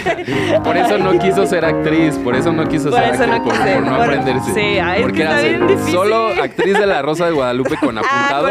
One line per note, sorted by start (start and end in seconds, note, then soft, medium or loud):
0.32 0.60 G#1 medium
0.32 0.60 G#2 medium
0.65 0.84 C4 soft
0.65 0.84 D#4 soft
0.65 0.84 G#4 soft
0.65 0.86 F5 medium
0.87 0.98 D#5 medium
1.00 1.27 D#2 medium
1.00 1.27 D#3 medium
1.00 1.20 G#5 medium
1.19 1.53 F5 medium
1.32 1.50 C4 soft
1.32 1.50 D#4 soft
1.32 1.50 G#4 soft
1.55 1.65 D#5 medium
1.64 1.92 D#2 medium
1.64 1.92 D#3 medium
1.64 1.85 C#5 medium
1.85 2.84 D#5 medium
1.99 2.16 C#4 medium
1.99 2.17 F4 medium
1.99 2.17 G4 medium
2.31 2.59 A#1 medium
2.31 2.59 A#2 medium
2.63 2.81 C#4 soft
2.63 2.82 D#4 soft
2.63 2.82 G4 soft
2.97 3.25 C2 medium
2.97 3.25 C3 medium
2.97 3.17 G5 loud
3.17 3.29 G#5 medium
3.29 3.47 C4 soft
3.29 3.47 D#4 soft
3.29 3.47 G#4 soft
3.29 3.50 A#5 medium
3.49 3.62 G#5 medium
3.60 3.89 C#2 medium
3.60 3.89 C#3 medium
3.60 3.79 A#3 soft
3.60 3.79 C#4 soft
3.60 3.80 G#4 soft
3.60 3.82 G5 medium
3.83 3.95 F5 medium
3.94 4.22 D#2 medium
3.94 4.23 D#3 medium
3.94 4.12 A#3 soft
3.94 4.13 C#4 soft
3.94 4.13 G4 soft
3.94 4.16 D#5 medium
4.18 4.29 G5 medium
4.28 4.57 G#1 medium
4.28 4.57 G#2 medium
4.28 5.49 G#5 medium
4.61 4.86 F2 medium
4.61 4.86 F3 medium
4.95 5.20 G2 medium
4.95 5.20 G3 medium
5.28 5.53 A#2 medium
5.28 5.53 A#3 medium
5.60 5.82 G#2 loud
5.60 5.83 D#3 medium
5.60 5.83 C4 medium
5.60 5.83 D#4 medium
5.60 5.83 G#4 medium
5.60 5.83 C5 medium